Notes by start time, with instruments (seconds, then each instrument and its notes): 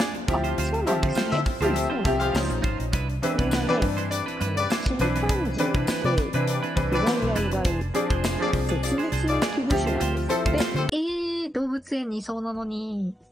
Already playing: grand piano F3 C4 D4 G#4
0.00 clean electric guitar D4 G#4 D5, snare
0.15 muted clean electric guitar stroke, closed hi-hat
0.28 fingered electric bass D2, grand piano F3 C4 E4 G4, muted clean electric guitar stroke, kick, closed hi-hat, tambourine
0.44 clean electric guitar F4 G4 C5, closed hi-hat
0.57 fingered electric bass D2, clean electric guitar F4 G4 C5, closed hi-hat, tambourine
0.74 muted clean electric guitar stroke, closed hi-hat
0.86 grand piano F3 C4 E4 G4, horn section A4 C5 E5, muted clean electric guitar stroke, closed hi-hat, tambourine
1.03 fingered electric bass D3, clean electric guitar F4 G4 C5, kick, closed hi-hat
1.15 clean electric guitar F4 G4 C5, muted fingered electric bass stroke, snare, tambourine
1.32 fingered electric bass D3, horn section A4 C5 E5, muted clean electric guitar stroke
1.45 muted clean electric guitar stroke, kick, open hi-hat, tambourine
1.61 fingered electric bass D2, grand piano F3 C4 E4 G4, clean electric guitar F4 G4 C5, closed hi-hat
1.74 horn section A4 C5 E5, muted clean electric guitar stroke, closed hi-hat, tambourine
1.90 clean electric guitar F4 G4 C5
2.04 fingered electric bass C2, grand piano F3 C4 E4 G4, muted clean electric guitar stroke, kick, snare, closed hi-hat, tambourine
2.19 grand piano F3 C4 E4 G4, horn section G#4 C5 F5, muted clean electric guitar stroke, closed hi-hat
2.33 fingered electric bass C#2, grand piano F3 C#4 D#4 C5, muted clean electric guitar stroke, snare, tambourine
2.50 fingered electric bass A#1, muted clean electric guitar stroke, closed hi-hat
2.62 fingered electric bass G#1, clean electric guitar D#4 F4 C5, kick, closed hi-hat, tambourine
2.79 fingered electric bass A#1, muted clean electric guitar stroke, closed hi-hat
2.92 fingered electric bass C2, clean electric guitar D4 E4 B4, kick, closed hi-hat, tambourine
3.09 muted clean electric guitar stroke, closed hi-hat
3.22 grand piano E3 C4 D4 B4, horn section G4 B4 E5, muted clean electric guitar stroke, closed hi-hat, tambourine
3.38 fingered electric bass C2, clean electric guitar D4 E4 B4, kick, closed hi-hat
3.51 clean electric guitar D4 E4 B4, snare, tambourine
3.68 grand piano E3 C4 D4 B4, horn section G4 B4 D5, muted clean electric guitar stroke
3.81 fingered electric bass G2, muted clean electric guitar stroke, kick, open hi-hat, tambourine
3.97 clean electric guitar D4 E4 C5, closed hi-hat
4.11 horn section G4 B4 D5, muted clean electric guitar stroke, closed hi-hat, tambourine
4.26 clean electric guitar D4 E4 B4, closed hi-hat
4.40 fingered electric bass G2, clean electric guitar D4 E4 B4, closed hi-hat, tambourine
4.57 horn section G4 B4 D5, muted clean electric guitar stroke, closed hi-hat
4.70 clean electric guitar D4 E4 C5, snare, tambourine
4.86 muted clean electric guitar stroke, kick
4.99 fingered electric bass B1, grand piano E3 C4 D4 B4, muted clean electric guitar stroke, closed hi-hat, tambourine
5.16 clean electric guitar D4 E4 B4, closed hi-hat
5.29 fingered electric bass C2, clean electric guitar D4 E4 B4, kick, closed hi-hat
5.45 muted clean electric guitar stroke, closed hi-hat
5.58 grand piano E3 C4 D4 B4, horn section G4 B4 D5, muted clean electric guitar stroke, closed hi-hat, tambourine
5.74 fingered electric bass C3, clean electric guitar D4 E4 B4, kick, closed hi-hat
5.87 clean electric guitar D4 E4 B4, muted fingered electric bass stroke, snare, tambourine
6.04 fingered electric bass C3, horn section G4 B4 D5, muted clean electric guitar stroke, closed hi-hat
6.17 muted clean electric guitar stroke, kick, closed hi-hat, tambourine
6.33 fingered electric bass C3, grand piano E3 C4 D4 B4, clean electric guitar D4 E4 B4, closed hi-hat
6.47 horn section G4 B4 D5, muted clean electric guitar stroke, closed hi-hat, tambourine
6.63 clean electric guitar D4 E4 B4, closed hi-hat
6.76 fingered electric bass C2, grand piano E3 C4 D4 B4, muted clean electric guitar stroke, kick, closed hi-hat, tambourine
6.92 grand piano E3 C4 D4 B4, horn section G4 B4 D5, muted clean electric guitar stroke, closed hi-hat
7.05 grand piano E3 C4 D4 C5, muted clean electric guitar stroke, snare, tambourine
7.22 fingered electric bass B1, muted clean electric guitar stroke, closed hi-hat
7.35 fingered electric bass F1, clean electric guitar D4 E4 B4, closed hi-hat, tambourine
7.51 fingered electric bass G1, muted clean electric guitar stroke, closed hi-hat
7.65 fingered electric bass F1, clean electric guitar D4 G#4 C5, kick, closed hi-hat
7.81 muted clean electric guitar stroke, closed hi-hat
7.94 grand piano F3 C4 D4 G#4, horn section F4 G#4 D5, muted clean electric guitar stroke, closed hi-hat, tambourine
8.10 fingered electric bass F1, clean electric guitar D4 G#4 C5, kick, closed hi-hat
8.24 clean electric guitar D4 G#4 C5, snare, tambourine
8.39 grand piano F3 C4 D4 G#4, horn section F4 G#4 D5, muted clean electric guitar stroke
8.53 fingered electric bass C2, muted clean electric guitar stroke, kick, open hi-hat, tambourine
8.69 clean electric guitar D4 G#4 D5, closed hi-hat
8.83 horn section F4 G#4 D5, muted clean electric guitar stroke, closed hi-hat, tambourine
8.98 clean electric guitar D4 G#4 C5, closed hi-hat
9.12 fingered electric bass C2, clean electric guitar D4 G#4 C5, closed hi-hat, tambourine
9.28 horn section F4 G#4 D5, muted clean electric guitar stroke, closed hi-hat
9.42 clean electric guitar D4 G#4 D5, snare, tambourine
9.58 muted clean electric guitar stroke
9.70 fingered electric bass D2, grand piano F3 C4 E4 G4, muted clean electric guitar stroke, kick, closed hi-hat, tambourine
9.87 clean electric guitar F4 G4 C5, closed hi-hat
10.00 fingered electric bass D2, clean electric guitar F4 G4 C5, closed hi-hat, tambourine
10.16 muted clean electric guitar stroke, closed hi-hat
10.28 grand piano F3 C4 E4 A4, horn section G4 A4 C5, muted clean electric guitar stroke, closed hi-hat, tambourine
10.46 fingered electric bass D2, clean electric guitar F4 G4 C5, kick, closed hi-hat
10.58 clean electric guitar F4 G4 C5, muted fingered electric bass stroke, snare, tambourine
10.74 fingered electric bass D3, horn section G4 A4 C5, muted clean electric guitar stroke, closed hi-hat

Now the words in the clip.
あ、そうなんですね。うん、そうなんです。これはね、あの、チンパンジーって、意外や意外、絶滅危惧種なんですって。ええー、動物園にいそうなのに。